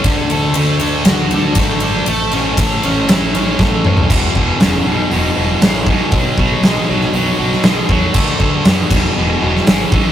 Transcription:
<<
  \new Staff \with { instrumentName = "Distorted electric guitar" } { \clef bass \time 4/4 \key e \mixolydian \tempo 4 = 118 d8 a8 a8 d'8 fis'8 d'8 a8 d'8 | a8 cis'8 a8 cis'8 e'8 cis'8 a8 cis'8 | <e, b,>8 <e, b,>8 <e, cis>8 <e, b,>8 <e, b,>8 <e, b,>8 <e, cis>8 <e, b,>8 | <b, fis>8 <b, fis>8 <b, gis>8 <b, fis>8 <b, fis>8 <b, fis>8 <b, gis>8 <b, fis>8 |
<d a>8 <d a>8 <d b>8 <e, b,>8 <e, b,>8 <e, b,>8 <e, cis>8 <a, e>8 | }
  \new Staff \with { instrumentName = "Fingered electric bass" } { \clef bass \time 4/4 \key e \mixolydian d,8 d,8 d,8 d,8 d,8 d,8 gis,,4 | a,,8 a,,8 a,,8 a,,8 a,,8 a,,8 a,,4 | e,,8 e,,8 e,,8 b,,8 e,,8 e,,8 a,,4 | b,,8 b,,8 b,,8 b,,8 b,,8 b,,8 b,,8 e,8 |
d,8 d,8 fis,8 e,,8 e,,8 e,,8 gis,,8 a,,8 | }
  \new DrumStaff \with { instrumentName = "Drums" } \drummode { \time 4/4 <bd cymr>8 cymr8 cymr8 cymr8 <cymr sn>8 cymr8 <bd cymr>8 cymr8 | cymr8 cymr8 <bd cymr>8 cymr8 <cymr sn>8 cymr8 <bd sn>8 toml16 tomfh16 | <cymc bd>8 bd8 <hho sn>4 hho4 <hho sn>8 bd8 | <hho bd>8 bd8 <hho sn>8. sn16 hho8. sn16 <hho sn>8 bd8 |
<cymc bd>8 bd8 <hho sn>8 <cymc bd>8 r8. sn16 <hho sn>8 bd8 | }
>>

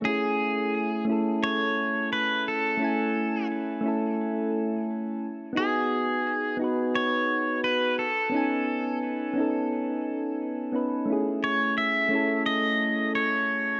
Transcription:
<<
  \new Staff \with { instrumentName = "Pedal steel guitar" } { \time 4/4 \key a \lydian \tempo 4 = 87 gis'4. r8 cis''4 b'8 a'8~ | a'4 r2. | gis'4. r8 cis''4 b'8 a'8~ | a'4 r2. |
r8 cis''8 e''4 dis''4 cis''4 | }
  \new Staff \with { instrumentName = "Synth keys" } { \time 4/4 \key a \lydian <a cis' e' gis'>4. <a cis' e' a'>2~ <a cis' e' a'>8 | <a cis' e' gis''>4. <a cis' e' a'>2 r8 | <b dis' fis' gis'>4. <b dis' fis' b'>2 r8 | <b cis' dis' gis''>4. <b cis' dis' a'>2 <b cis' dis' b'>16 r16 |
<a cis' e' gis'>4. <a cis' e' a'>2~ <a cis' e' a'>8 | }
>>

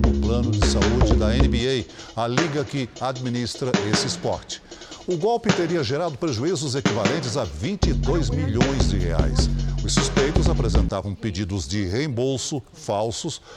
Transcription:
<<
  \new Staff \with { instrumentName = "808-style bass" } { \clef bass \time 4/4 \key cis \phrygian \tempo 4 = 154 cis,4 gis,8 cis,4 gis,16 cis,8. cis,8 | r1 | r1 | r1 |
r1 | fis,,4~ fis,,16 fis,8~ fis,32 fis,,8~ fis,,32 fis,,4 fis,,8 | fis,,2~ fis,,8 fis,,16 fis,,8 a,,16 a,,8 | }
  \new DrumStaff \with { instrumentName = "Drums" } \drummode { \time 4/4 <hh bd>16 hh16 hh16 hh16 hh16 hh16 <hc hho bd sn>8 <hc hhp sn>16 hh16 <hh bd>16 <hh bd>16 hh8 <hh bd>8 | hh16 hh16 hh16 hh16 hh16 hh8. <hc sn>16 hh16 hh16 hh16 hh8 hh8 | hh16 hh16 hh16 hh16 hh16 hh16 <hc hho sn>8 <hc hhp sn>16 hh16 hh16 hh16 hh8 hh8 | hh16 hh16 hh16 hh16 hh16 hh8. <hc sn>16 hh16 hh16 hh16 hh8 hh8 |
hh16 hh16 hh16 hh16 hh16 hh16 <hc hho sn>8 <hc hhp sn>16 hh16 hh16 hh16 hh8 hh8 | <hh bd>16 hh16 hh16 hh16 hh16 hh8. <hc sn>16 hh16 <hh bd>16 hh16 hh8 <hh bd>8 | <hh bd>16 hh16 hh16 hh16 hh16 hh16 <hc hho sn>8 <hc hhp sn>16 hh16 <hh bd>16 <hh bd>16 hh8 <hh bd>8 | }
>>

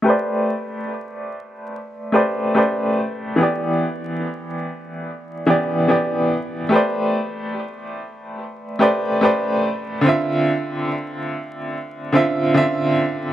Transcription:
\new Staff \with { instrumentName = "Upright piano" } { \time 4/4 \key a \minor \tempo 4 = 72 <a g' b' c'' d''>2~ <a g' b' c'' d''>8 <a g' b' c'' d''>8 <a g' b' c'' d''>4 | <e b g' d''>2~ <e b g' d''>8 <e b g' d''>8 <e b g' d''>4 | <a g' b' c'' d''>2~ <a g' b' c'' d''>8 <a g' b' c'' d''>8 <a g' b' c'' d''>4 | <d c' f' e''>2~ <d c' f' e''>8 <d c' f' e''>8 <d c' f' e''>4 | }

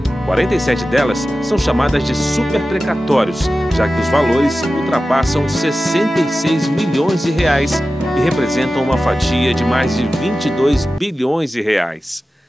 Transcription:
<<
  \new Staff \with { instrumentName = "Cello" } { \time 6/8 \key d \major \tempo 4. = 66 b4. cis'4 b8 | d'4. a4 fis'8 | e'4. cis'8 b8 d'8 | e'4. cis'4 r8 |
r8 e'8 fis'8 d'4 b8~ | b8 b8 a8 b4 r8 | }
  \new Staff \with { instrumentName = "Grand piano" } { \clef bass \time 6/8 \key d \major <d a b>8 <d a b>8 <d a b>8 <d a b>8 <d a b>8 <d a b>8 | <d fis a>8 <d fis a>8 <d fis a>8 <d fis a>8 <d fis a>8 <d fis a>8 | <e g b>8 <e g b>8 <e g b>8 <e g b>8 <e g b>8 <e g b>8 | <e a cis'>8 <e a cis'>8 <e a cis'>8 <e a cis'>8 <e a cis'>8 <e a cis'>8 |
<fis b d'>8 <fis b d'>8 <fis b d'>8 <fis b d'>8 <fis b d'>8 <fis b d'>8 | <e g d'>8 <e g d'>8 <e g d'>8 <e g d'>8 <e g d'>8 <e g d'>8 | }
  \new Staff \with { instrumentName = "Fingered electric bass" } { \clef bass \time 6/8 \key d \major b,,2~ b,,8 cis,8 | d,2~ d,8 d,8 | e,2~ e,8 g,,8 | r2. |
d,2~ d,8 d,8 | e,2~ e,8 fis,,8 | }
  \new DrumStaff \with { instrumentName = "Drums" } \drummode { \time 6/8 <hh bd>8 hh8 hh8 <hh ss>8 hh8 <hh bd>8 | <hh bd>8 hh8 hh8 <hh ss>8 hh8 <hh bd>8 | <hh bd>8 hh8 hh8 <hh ss>8 hh8 <hh bd>8 | sn8 sn8 sn8 sn16 sn16 sn16 sn16 sn16 sn16 |
<cymc bd>8 cymr8 cymr8 <cymr sn>8 cymr8 cymr8 | <bd cymr>8 cymr8 cymr8 <cymr sn>8 cymr8 <bd cymr>8 | }
>>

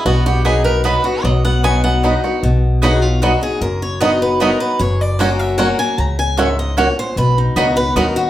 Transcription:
<<
  \new Staff \with { instrumentName = "Steel-string acoustic guitar" } { \time 3/4 \key b \major \tempo 4 = 152 fis'8 g'8 gis'8 ais'8 b'8 fis'8 | dis''8 fis''8 gis''8 fis''4 r8 | r4 gis'8 eis'8 fis'8 gis'8 | ais'8 cis''8 dis''8 b'8 ais'8 b'8 |
cis''8 d''8 dis''8 e''8 fis''8 gis''8 | ais''8 gis''8 e''8 dis''8 cis''8 c''8 | b'8 dis'8 fis'8 b'8 ais'8 fis'8 | }
  \new Staff \with { instrumentName = "Mandolin" } { \time 3/4 \key b \major r4 <b fis' dis'' b''>8 r8 <b fis' dis'' b''>8 r8 | r4 <b fis' dis'' b''>8 r8 <b fis' dis'' b''>8 r8 | r4 <b fis' dis'' b''>8 r8 <b fis' dis'' b''>8 r8 | r4 <b fis' dis'' b''>8 r8 <b fis' dis'' b''>8 r8 |
r4 <ais fis' cis'' fis''>8 r8 <ais fis' cis'' fis''>8 r8 | r4 <ais fis' cis'' fis''>8 r8 <ais fis' cis'' fis''>8 r8 | r4 <b fis' dis'' b''>8 r8 <b fis' dis'' b''>8 r8 | }
  \new Staff \with { instrumentName = "Five-string banjo" } { \time 3/4 \key b \major b8 fis'8 dis'8 b'8 b8 fis'8 | fis8 b8 fis'8 b8 dis'8 fis'8 | r4 <b dis' fis'>8 r8 <b dis' fis'>8 r8 | r4 <b dis' fis'>8 r8 <b dis' fis'>8 r8 |
r4 <cis' fis'>8 r8 <cis' fis'>8 r8 | r4 <cis' fis'>8 r8 <cis' fis'>8 r8 | r4 <b dis' fis'>8 r8 <b dis' fis'>8 r8 | }
  \new Staff \with { instrumentName = "Steel-string acoustic guitar" } { \time 3/4 \key b \major << { r4 <fis b dis' fis'>4 <fis b dis' fis'>8 <dis' fis'>8 | r4 <fis b dis' fis'>4 <fis b dis' fis'>8 <dis' fis'>8 | r4 <fis b dis' fis'>8 <dis' fis'>8 <fis b dis' fis'>8 <dis' fis'>8 | r4 <fis b dis' fis'>4 <fis b dis' fis'>4 |
r4 <fis ais cis' fis'>4 <fis ais cis' fis'>4 | r2. | r4 <fis b dis' fis'>8 <dis' fis'>8 <fis b dis' fis'>8 <dis' fis'>8 | } \\ { b,2 r4 | b,2 r4 | b,2 r4 | fis,2 r4 |
fis,2 r4 | cis4 gis,4 ais,4 | b,2 r4 | } >> }
  \new Staff \with { instrumentName = "Upright bass" } { \clef bass \time 3/4 \key b \major b,,2. | b,,2. | b,,2. | fis,,2. |
fis,,2. | cis,2. | b,,4 cis,4 dis,4 | }
>>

